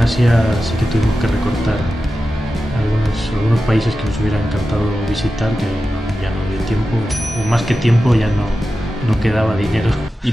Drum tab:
HH |o-o-o-o-o-o-----|o---o---o---o---|o---o---o---o---|o---o---o---o---|
SD |----o-------o---|----o-------o---|----o-------o---|----o-------o---|
T1 |-------------o--|----------------|----------------|----------------|
T2 |--------------o-|----------------|----------------|----------------|
FT |---------------o|----------------|----------------|----------------|
BD |o-------o-o-----|o-------o-------|o-------o-----o-|o-------o-------|

HH |o---o---o---o---|
SD |----o-------o---|
T1 |----------------|
T2 |----------------|
FT |----------------|
BD |o-------o-----o-|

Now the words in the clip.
Asia sí que tuvimos que recortar algunos, algunos países que nos hubiera encantado visitar, que no- ya no dio tiempo, o más que tiempo ya no, no quedaba dinero. ¿Y